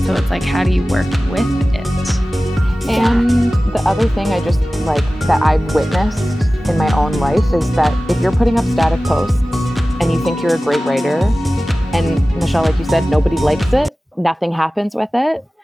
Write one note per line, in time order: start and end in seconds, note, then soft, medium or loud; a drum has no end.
0.00 0.13 F#1 loud
0.00 3.49 C#3 medium
0.00 3.49 F#3 medium
0.00 3.49 A#3 medium
0.00 7.33 F#4 loud
0.00 0.32 C#6 loud
0.06 0.14 A#4 medium
0.06 shaker soft
0.17 kick loud
0.17 clap loud
0.17 shaker soft
0.30 0.38 C#4 medium
0.41 0.61 F#1 loud
0.41 0.51 G#4 loud
0.41 open hi-hat loud
0.41 shaker medium
0.54 0.62 C#4 medium
0.54 shaker soft
0.65 0.75 C#4 medium
0.65 kick loud
0.65 shaker soft
0.77 0.86 G#4 loud
0.89 1.09 F#1 loud
0.89 0.99 C#4 medium
0.89 open hi-hat loud
0.89 shaker medium
1.01 1.10 C#4 medium
1.01 shaker soft
1.13 kick loud
1.13 clap loud
1.13 shaker soft
1.25 1.34 C#4 medium
1.37 1.57 C#2 medium
1.37 1.47 F#4 medium
1.37 1.80 D#6 medium
1.37 open hi-hat loud
1.37 shaker medium
1.50 1.58 C#4 medium
1.50 shaker soft
1.61 1.71 C#5 loud
1.61 kick loud
1.61 shaker soft
1.73 1.82 F#4 medium
1.85 2.05 F#1 loud
1.85 1.95 F#4 medium
1.85 2.48 D#6 loud
1.85 open hi-hat loud
1.85 shaker medium
1.97 2.06 C#5 medium
1.97 shaker soft
2.09 2.19 F#4 medium
2.09 kick loud
2.09 clap loud
2.09 shaker soft
2.22 2.30 F#4 medium
2.33 2.82 F#1 loud
2.33 2.43 A#4 loud
2.33 open hi-hat loud
2.33 shaker medium
2.46 2.54 F#4 medium
2.46 shaker soft
2.57 2.67 F#4 medium
2.57 3.00 F6 medium
2.57 kick loud
2.57 shaker soft
2.69 2.78 A#4 loud
2.81 3.01 C#2 medium
2.81 2.91 F#4 medium
2.81 open hi-hat loud
2.81 shaker medium
2.94 3.02 F#4 medium
2.94 shaker soft
3.05 3.48 F#6 medium
3.05 kick loud
3.05 clap loud
3.05 shaker soft
3.18 3.26 F#4 medium
3.29 3.49 F#1 medium
3.29 3.39 F5 medium
3.29 open hi-hat loud
3.29 shaker medium
3.41 3.50 F#4 medium
3.41 shaker soft
3.53 7.33 D#3 medium
3.53 7.33 G#3 medium
3.53 11.17 B3 medium
3.53 3.63 B4 loud
3.53 4.16 D#6 loud
3.53 kick loud
3.53 shaker soft
3.65 3.74 D#4 medium
3.77 3.97 G#1 loud
3.77 3.87 D#4 medium
3.77 open hi-hat loud
3.77 shaker medium
3.89 3.98 B4 medium
3.89 shaker soft
4.01 4.11 D#4 medium
4.01 kick loud
4.01 clap loud
4.01 shaker soft
4.13 4.22 D#4 medium
4.25 4.45 G#1 loud
4.25 4.35 A#4 loud
4.25 open hi-hat medium
4.25 shaker medium
4.37 4.46 D#4 medium
4.37 shaker soft
4.49 4.59 D#4 medium
4.49 kick loud
4.49 shaker soft
4.61 4.70 A#4 loud
4.73 4.93 G#1 loud
4.73 4.83 D#4 medium
4.73 open hi-hat loud
4.73 shaker medium
4.85 4.94 D#4 medium
4.85 shaker soft
4.97 kick loud
4.97 clap loud
4.97 shaker soft
5.09 5.18 D#4 medium
5.21 5.41 F#1 medium
5.21 5.31 G#4 medium
5.21 5.64 F6 medium
5.21 open hi-hat medium
5.21 shaker medium
5.33 5.42 D#4 medium
5.33 shaker soft
5.45 5.55 G#4 loud
5.45 kick loud
5.45 shaker soft
5.57 5.66 G#3 medium
5.69 5.89 G#1 loud
5.69 5.79 G#3 medium
5.69 6.32 F6 loud
5.69 open hi-hat loud
5.69 shaker medium
5.81 5.90 G#4 loud
5.81 shaker soft
5.93 6.03 G#3 medium
5.93 kick loud
5.93 clap loud
5.93 shaker soft
6.05 6.14 G#3 medium
6.17 6.37 G#1 loud
6.17 6.27 F#4 loud
6.17 open hi-hat medium
6.17 shaker medium
6.29 6.38 G#3 medium
6.29 shaker soft
6.41 6.51 G#3 medium
6.41 6.84 G#6 medium
6.41 kick loud
6.41 shaker soft
6.53 6.62 F#4 loud
6.65 6.85 G#1 loud
6.65 6.75 G#3 medium
6.65 open hi-hat loud
6.65 shaker medium
6.77 6.86 G#3 medium
6.77 shaker soft
6.89 7.32 F#6 medium
6.89 kick loud
6.89 clap loud
6.89 shaker soft
7.01 7.10 G#3 medium
7.13 7.33 F#1 medium
7.13 7.23 F4 medium
7.13 open hi-hat medium
7.13 shaker medium
7.25 7.34 G#3 medium
7.25 shaker soft
7.37 13.88 C#3 medium
7.37 13.88 F#3 medium
7.37 13.88 F#4 medium
7.37 7.47 B4 loud
7.37 8.00 C#6 loud
7.37 kick loud
7.37 shaker soft
7.49 7.58 B3 medium
7.61 7.81 B1 loud
7.61 7.71 B3 medium
7.61 open hi-hat loud
7.61 shaker medium
7.73 7.82 B4 medium
7.73 shaker soft
7.85 7.95 B3 medium
7.85 kick loud
7.85 clap loud
7.85 shaker soft
7.97 8.06 B3 medium
8.09 8.29 B1 loud
8.09 8.19 A#4 medium
8.09 open hi-hat medium
8.09 shaker medium
8.21 8.30 B3 medium
8.21 shaker soft
8.33 8.43 B3 medium
8.33 kick loud
8.33 shaker soft
8.45 8.54 A#4 medium
8.57 8.77 B1 loud
8.57 8.67 B3 medium
8.57 open hi-hat loud
8.57 shaker medium
8.69 8.78 B3 medium
8.69 shaker soft
8.81 kick loud
8.81 clap loud
8.81 shaker soft
8.93 9.02 B3 medium
9.05 9.25 F#1 medium
9.05 9.15 G#4 medium
9.05 9.48 D#6 medium
9.05 open hi-hat medium
9.05 shaker medium
9.18 9.26 B3 medium
9.18 shaker soft
9.29 9.39 B4 loud
9.29 kick loud
9.29 shaker soft
9.42 9.50 B3 medium
9.53 9.73 B1 loud
9.53 9.63 B3 medium
9.53 10.16 C#6 loud
9.53 open hi-hat loud
9.53 shaker medium
9.65 9.74 B4 medium
9.65 shaker soft
9.77 9.87 B3 medium
9.77 kick loud
9.77 clap loud
9.77 shaker soft
9.89 9.98 B3 medium
9.89 shaker soft
10.01 10.21 B1 loud
10.01 10.11 A#4 loud
10.01 open hi-hat medium
10.01 shaker medium
10.13 10.22 B3 medium
10.13 shaker soft
10.25 10.35 B3 medium
10.25 10.68 B5 medium
10.25 shaker soft
10.38 10.46 A#4 loud
10.38 shaker soft
10.49 10.59 B3 medium
10.49 open hi-hat loud
10.49 shaker medium
10.62 10.70 B3 medium
10.62 shaker soft
10.73 11.16 A#5 medium
10.73 clap loud
10.73 shaker soft
10.85 10.94 B3 medium
10.85 shaker soft
10.97 11.07 F4 medium
10.97 open hi-hat medium
10.97 shaker medium
11.09 11.18 B3 medium
11.09 shaker soft
11.21 13.88 A#3 medium
11.21 11.31 A#4 loud
11.21 11.84 A#5 loud
11.21 kick loud
11.21 crash medium
11.21 shaker soft
11.34 11.42 C#4 medium
11.45 11.65 F#1 loud
11.45 11.55 C#4 medium
11.45 open hi-hat loud
11.45 shaker medium
11.57 11.66 A#4 loud
11.57 high conga loud
11.57 shaker soft
11.69 11.79 C#4 medium
11.69 kick loud
11.69 clap loud
11.69 high woodblock medium
11.69 shaker soft
11.81 11.90 C#4 medium
11.93 12.13 F#1 loud
11.93 12.03 G#4 loud
11.93 open hi-hat medium
11.93 shaker medium
12.05 12.14 C#4 medium
12.05 shaker soft
12.17 12.27 C#4 medium
12.17 kick loud
12.17 shaker soft
12.29 12.38 G#4 loud
12.29 high conga medium
12.29 low conga medium
12.41 12.61 F#1 loud
12.41 12.51 C#4 medium
12.41 open hi-hat loud
12.41 high woodblock medium
12.41 shaker medium
12.53 12.62 C#4 medium
12.53 low conga medium
12.53 shaker soft
12.65 kick loud
12.65 clap loud
12.65 shaker soft
12.77 12.86 C#4 medium
12.89 13.09 C#2 medium
12.89 12.99 F#4 medium
12.89 13.32 A#5 medium
12.89 open hi-hat medium
12.89 high conga medium
12.89 shaker medium
13.01 13.10 C#4 medium
13.01 low conga loud
13.01 shaker soft
13.13 13.23 C#5 loud
13.13 kick loud
13.13 shaker soft
13.25 13.34 F#4 medium
13.37 13.57 F#1 loud
13.37 13.47 F#4 medium
13.37 13.88 A#5 medium
13.37 open hi-hat loud
13.37 low conga medium
13.37 shaker medium
13.49 13.58 C#5 loud
13.49 high conga loud
13.49 shaker soft
13.61 13.71 F#4 medium
13.61 kick loud
13.61 clap loud
13.61 high woodblock medium
13.61 shaker soft
13.73 13.82 F#4 medium
13.85 13.88 F#1 loud
13.85 13.88 A#4 loud
13.85 open hi-hat loud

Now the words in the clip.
So it's like how do you work with it? And yeah. the other thing i just like that i've witnessed in my own life is that if you're putting up static posts and you think you're a great writer and michelle like you said nobody likes it nothing happens with it